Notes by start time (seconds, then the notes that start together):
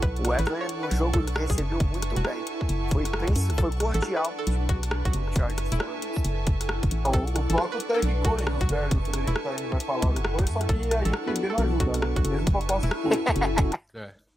Already playing: E4 A4 F#5 A5 C#6
0.02 B1 D4 B4 D5 F#5, kick, closed hi-hat
0.16 closed hi-hat
0.25 cross-stick, closed hi-hat
0.39 A1 B4, closed hi-hat
0.47 cross-stick
0.61 C#5
0.69 closed hi-hat
0.83 B4
0.91 B1, closed hi-hat
1.13 B1 A4, kick, closed hi-hat
1.27 cross-stick, closed hi-hat
1.36 cross-stick
1.50 B1 G#4, kick, closed hi-hat
1.58 F#1 E4 E5 G#5, closed hi-hat
1.72 cross-stick
1.80 F#1, kick, closed hi-hat
1.87 A4
1.94 closed hi-hat
2.02 F#5, cross-stick, closed hi-hat
2.16 E1 F#4, closed hi-hat
2.25 cross-stick
2.47 closed hi-hat
2.61 kick
2.69 F#1, closed hi-hat
2.91 F#1, kick, closed hi-hat
3.05 cross-stick, closed hi-hat
3.13 cross-stick
3.27 C#2, kick, closed hi-hat
3.36 F#2, closed hi-hat
3.50 C#2, cross-stick, closed hi-hat
3.58 B1 D4 A4 D5 F#5, kick, closed hi-hat
3.72 closed hi-hat
3.78 B4, cross-stick, closed hi-hat
3.94 A1 A4, closed hi-hat
4.02 cross-stick
4.16 B4
4.25 closed hi-hat
4.39 A4
4.47 B1, closed hi-hat
4.69 B1 F#4, kick, closed hi-hat
4.83 cross-stick, closed hi-hat
4.91 cross-stick
5.05 B1 F#4, kick, closed hi-hat
5.13 F#1 E4 E5 G#5 A5, closed hi-hat
5.27 A4, cross-stick
5.36 F#1, kick, closed hi-hat
5.50 closed hi-hat
5.58 cross-stick, closed hi-hat
5.72 E1 E4, closed hi-hat
5.80 cross-stick
5.87 F#5
6.02 closed hi-hat
6.16 kick
6.25 F#1, closed hi-hat
6.47 F#1, kick, closed hi-hat
6.61 cross-stick, closed hi-hat
6.69 cross-stick
6.83 F#1, kick, closed hi-hat
6.91 A1, closed hi-hat
7.05 cross-stick, closed hi-hat
7.13 B1 D4 A4 D5 F#5 A5 C#6, kick, closed hi-hat
7.27 closed hi-hat
7.32 B4, cross-stick, closed hi-hat
7.50 A1 A4, closed hi-hat
7.58 cross-stick
7.72 B4
7.80 closed hi-hat
7.94 A4
8.02 B1, closed hi-hat
8.25 B1 F#4, kick, closed hi-hat
8.39 cross-stick, closed hi-hat
8.47 cross-stick
8.61 B1 F#4, kick, closed hi-hat
8.69 F#1 E4 E5 G#5, closed hi-hat
8.76 A4
8.83 cross-stick
8.91 F#1, kick, closed hi-hat
9.05 closed hi-hat
9.13 cross-stick, closed hi-hat
9.27 E1 E4 F#5, closed hi-hat
9.36 cross-stick
9.58 closed hi-hat
9.72 kick
9.80 closed hi-hat
10.02 C#2, kick, closed hi-hat
10.16 F#1, cross-stick, closed hi-hat
10.25 cross-stick
10.39 kick, closed hi-hat
10.47 F#2, closed hi-hat
10.61 cross-stick, closed hi-hat
10.69 B1 D4 A4 D5 F#5 C#6, kick, closed hi-hat
10.75 B4
10.83 closed hi-hat
10.91 cross-stick, closed hi-hat
11.05 A1 A4, closed hi-hat
11.13 cross-stick
11.27 B3 D4 F#4 A4 B4
11.36 closed hi-hat
11.50 A4
11.58 B1 B3 D4 F#4 A4, closed hi-hat
11.80 B1 B3 D4 F#4 A4, kick, closed hi-hat
11.94 cross-stick, closed hi-hat
12.02 cross-stick
12.16 B1 F#4, kick, closed hi-hat
12.24 F#1 C#4 E4 F#4 A4 E5 G#5 A5, closed hi-hat
12.31 A4
12.39 cross-stick
12.47 F#1, kick, closed hi-hat
12.61 closed hi-hat
12.69 F#5, cross-stick, closed hi-hat
12.83 E1 E4, closed hi-hat
12.91 cross-stick
13.05 C#4 E4 F#4 A4
13.13 closed hi-hat
13.27 kick
13.36 F#1 C#4 E4 F#4 A4, closed hi-hat
13.58 F#1 C#4 E4 F#4 A4, kick, closed hi-hat
13.72 cross-stick, closed hi-hat